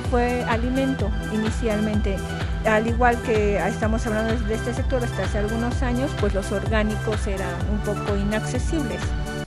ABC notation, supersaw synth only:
X:1
M:4/4
L:1/16
Q:1/4=127
K:Em
V:1 name="Supersaw synth"
[EGBeg]3 [EGBef] [EGB]2 [EGBeg] z [EGBea] [EGBeg]2 [EGBea] [EGeg]2 [EGBeg] z | [EGBeg]3 [EGBef] [EGBeg]2 [EGBeg] z [EGBea] [EGBeg]2 [EGBea] [EGBeg]2 [EGBeg] z | [EGeg]3 [EGceg] [EGeg]2 [EGceg] z [EGc] [EGceg]2 [EGcea] [EGceg]2 [EGceg] z | [EGceg]3 [EGceg] [EGceg]2 [EGceg] z [EGcea] [EGceg] [EGceg]2 [EGcea]2 [EGcea] z |
[DFf]3 [DFAde] [DFAf]2 [DFAdf] z [DFAda] [DFAdf]2 [DFAda] [DFAd]2 [DFAdf] z |]